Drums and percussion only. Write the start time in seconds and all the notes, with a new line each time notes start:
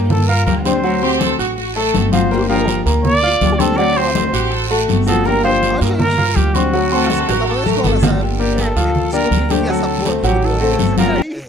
0.10 high conga, low conga, long guiro
0.29 high conga
0.47 high conga, short guiro
0.65 high conga, short guiro
0.84 high conga, long guiro
1.03 high conga
1.21 high conga, short guiro
1.39 high conga, short guiro
1.58 high conga, long guiro
1.76 high conga
1.94 high conga, short guiro
2.13 high conga, short guiro
2.31 high conga, long guiro
2.49 high conga
2.68 high conga, short guiro
2.87 high conga, short guiro
3.05 high conga, low conga, long guiro
3.24 high conga
3.41 high conga, short guiro
3.60 high conga, short guiro
3.78 high conga, long guiro
3.97 high conga
4.15 high conga, short guiro
4.33 high conga, short guiro
4.52 high conga, long guiro
4.70 high conga
4.89 high conga, short guiro
5.08 high conga, short guiro
5.25 high conga, long guiro
5.44 high conga
5.63 high conga, short guiro
5.81 high conga, short guiro
5.99 high conga, low conga, long guiro
6.18 high conga, low conga
6.36 high conga, short guiro
6.55 high conga, short guiro
6.73 high conga, long guiro
6.92 high conga
7.10 high conga, short guiro
7.29 high conga, short guiro
7.47 long guiro
7.66 high conga
7.84 low conga, short guiro
8.03 low conga, short guiro
8.21 high conga, long guiro
8.40 high conga
8.58 high conga, short guiro
8.77 high conga, short guiro
8.95 high conga, low conga, long guiro
9.14 high conga
9.31 high conga, short guiro
9.50 high conga, short guiro
9.69 high conga, long guiro
9.88 high conga
10.05 high conga, short guiro
10.24 high conga, short guiro
10.42 high conga, long guiro
10.61 high conga
10.79 high conga, short guiro
10.97 high conga, short guiro
11.16 long guiro